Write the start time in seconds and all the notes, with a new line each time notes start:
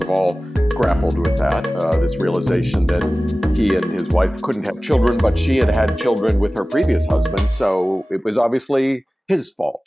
Already playing: D#3 A#3 C#4 F#4
0.01 cross-stick, shaker
0.16 shaker
0.28 shaker
0.56 G#4, kick, shaker
0.70 cross-stick, shaker
0.80 C#2 C#3 G#3 B3, kick, cross-stick, shaker
0.85 E4
1.10 shaker
1.25 B1 C#5, kick, cross-stick, shaker
1.37 shaker
1.52 cross-stick
1.64 C#5, cross-stick, shaker
1.80 shaker
1.92 B4, kick, shaker
2.18 C#3 G#3 B3 D#4 G#4, shaker
2.34 shaker
2.47 B1, shaker
2.74 C#2, kick, shaker
2.89 cross-stick, shaker
2.99 D#2 G#3 B3, cross-stick, shaker
3.04 F#4
3.28 shaker
3.43 D#2, kick, cross-stick, shaker
3.55 shaker
3.70 cross-stick
3.83 cross-stick, shaker
3.98 shaker
4.10 kick, shaker
4.38 shaker
4.52 shaker
4.65 shaker
4.92 B4, kick, shaker
5.07 cross-stick, shaker
5.17 E2 B3 D#4 E4, kick, cross-stick, shaker
5.22 G#4
5.47 shaker
5.61 D#2 D#5, kick, cross-stick, shaker
5.73 shaker
5.88 cross-stick
6.01 B4, cross-stick, shaker
6.17 shaker
6.29 kick, shaker
6.56 shaker
6.71 D#5, shaker
6.83 D#2, shaker
7.10 E2 D#5, kick, shaker
7.25 cross-stick, shaker
7.37 kick, snare